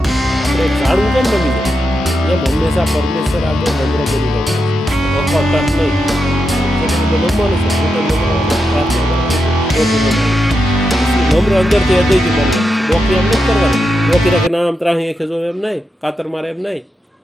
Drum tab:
CC |x-----|------|------|------|
RD |------|------|------|------|
HH |-xxxxx|xxxxxx|xxxxxx|xxxxxx|
SD |---o--|---o--|---o--|---o--|
BD |o-o---|o-o---|o-o---|o-o---|

CC |x-----|------|
RD |-xxxxx|xxxxxx|
HH |------|------|
SD |---o--|---o--|
BD |o-o-oo|o-o--o|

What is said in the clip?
આપણે એક ઝાડવું કેમ નમી જાય? એમ હંમેશા પરમેશ્વર આગળ નમ્ર બની જવું પડશે. આમ અકટટ નહીં. પરમેશ્વરની આગળ નમવાનું છે, ઘૂંટણ નમાવાના છે, પ્રાર્થના કરવાની છે, ડોકી નમાવી. પછી નમ્ર અંદરથી હૃદયથી બનવાનું છે. ડોકી એમ નથી કરવાની. ડોકી રાખીને આમ ત્રાહી એકે જો એમ નહીં, કાતર મારે એમ નહીં.